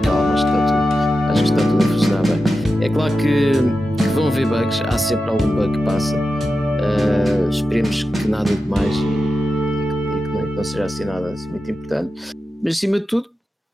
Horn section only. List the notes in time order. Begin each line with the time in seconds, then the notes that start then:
0.06 A4 D5 F#5
2.67 C#4 E4 A4
3.99 A4 C#5 E5
5.42 F#4 A4 D5
8.78 A4